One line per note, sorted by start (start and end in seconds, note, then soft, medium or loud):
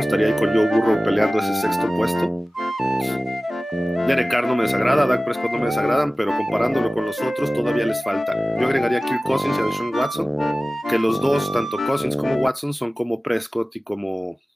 0.02 0.57 D2 medium
0.02 1.17 D5 medium
0.26 0.37 A3 medium
0.26 0.37 D4 medium
0.26 0.37 F4 medium
0.47 0.72 F5 medium
0.70 0.77 D4 medium
0.70 0.77 F4 loud
0.70 0.95 G5 loud
0.83 0.94 A3 medium
0.83 0.94 D4 medium
0.83 0.94 E4 medium
0.94 1.22 A1 loud
0.94 1.17 F5 medium
1.17 1.30 A3 medium
1.17 1.30 D4 medium
1.17 1.30 G4 medium
1.17 1.40 F5 medium
1.17 1.39 G5 medium
1.38 1.61 G2 medium
1.38 1.83 F5 medium
1.38 1.64 G5 medium
1.62 1.84 F2 medium
1.62 1.70 D4 medium
1.62 1.85 A5 medium
1.66 1.70 E4 medium
1.78 1.88 A3 medium
1.78 1.88 D4 medium
1.78 1.88 F4 medium
1.85 2.42 F2 medium
1.85 2.24 A#5 loud
2.13 2.23 A3 medium
2.13 2.23 C4 medium
2.13 2.23 F4 medium
2.55 2.69 A3 medium
2.55 2.80 C6 medium
2.59 2.69 C4 medium
2.59 2.69 F4 medium
2.78 3.34 C2 medium
2.78 3.02 A5 loud
3.01 3.24 F5 medium
3.06 3.16 A3 medium
3.06 3.16 C4 medium
3.06 3.16 F4 medium
3.24 3.40 F5 medium
3.42 3.51 E5 medium
3.49 3.60 A3 medium
3.49 3.61 C4 medium
3.49 3.60 F4 medium
3.49 3.97 D5 medium
3.72 4.27 F2 medium
3.95 4.07 A3 medium
3.95 4.07 C4 medium
3.95 4.07 F4 medium
3.95 4.20 E5 medium
4.18 4.41 F5 medium
4.41 4.53 A3 medium
4.41 4.53 C4 medium
4.41 4.53 E4 medium
4.41 4.48 F5 medium
4.47 4.56 E5 medium
4.55 4.89 F5 medium
4.64 5.19 C2 loud
4.88 4.99 A3 medium
4.88 4.99 C4 soft
4.88 4.99 F4 medium
4.88 5.14 D5 medium
5.12 5.34 E5 medium
5.33 5.45 A3 medium
5.33 5.45 C4 medium
5.33 5.45 F4 medium
5.33 5.59 F5 medium
5.55 6.11 D2 medium
5.55 6.00 G5 medium
5.81 5.92 A3 medium
5.81 5.92 D4 medium
5.81 5.92 F#4 medium
6.26 6.38 A3 medium
6.26 6.38 D4 medium
6.26 6.38 E4 medium
6.26 6.50 A5 medium
6.47 7.03 A1 medium
6.47 6.73 F5 medium
6.72 6.84 A3 medium
6.72 6.84 D4 medium
6.72 6.84 F#4 medium
6.72 6.94 D5 medium
6.95 7.19 D5 medium
7.17 7.29 A3 medium
7.17 7.29 D4 medium
7.17 7.29 E4 medium
7.17 7.62 C5 medium
7.39 7.95 D2 medium
7.62 7.76 A3 medium
7.62 7.76 D4 medium
7.62 7.76 E4 medium
7.62 7.89 D5 medium
7.88 8.01 E5 medium
8.02 8.13 F5 medium
8.11 8.22 A3 medium
8.11 8.22 D4 medium
8.11 8.22 A4 medium
8.11 8.57 E5 medium
8.31 8.87 A1 medium
8.55 8.67 A3 medium
8.55 8.67 D4 soft
8.55 8.68 F#4 medium
8.55 8.78 F5 medium
8.77 9.02 G5 medium
9.00 9.13 A3 medium
9.00 9.13 D4 medium
9.00 9.13 F#4 medium
9.00 9.22 A5 medium
9.23 9.80 G1 medium
9.23 9.88 C6 loud
9.47 9.59 A#3 medium
9.47 9.59 D4 medium
9.47 9.59 G4 medium
9.92 10.05 A#3 medium
9.92 10.04 D4 medium
9.92 10.04 A#4 medium
9.92 10.14 D6 medium
10.15 10.71 D2 medium
10.37 10.51 A#3 medium
10.37 10.51 D4 medium
10.37 10.51 A#4 medium
10.37 10.62 A5 medium
10.60 10.83 A#5 medium
10.83 10.96 A#3 medium
10.83 10.96 D4 soft
10.83 10.96 F4 medium
10.83 11.06 C6 medium
11.07 11.63 G1 medium
11.07 11.79 D6 medium
11.31 11.43 A#3 medium
11.31 11.43 D4 medium
11.31 11.43 G4 medium
11.77 11.88 A#3 medium
11.77 11.88 D4 medium
11.77 11.89 G4 medium
11.77 12.00 E6 medium
11.99 12.48 D2 loud
12.22 12.34 A#3 medium
12.22 12.34 D4 medium
12.22 12.34 G4 medium
12.22 12.46 E5 medium
12.44 12.48 G5 medium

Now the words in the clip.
Estaría ahí con Joe Burrow peleando ese sexto puesto. Derek Carr no me desagrada, Dak Prescott no me desagradan, pero comparándolo con los otros todavía les falta. Yo agregaría a Kirk Cousins y a Deshaun Watson, que los dos, tanto Cousins como Watson, son como Prescott y como,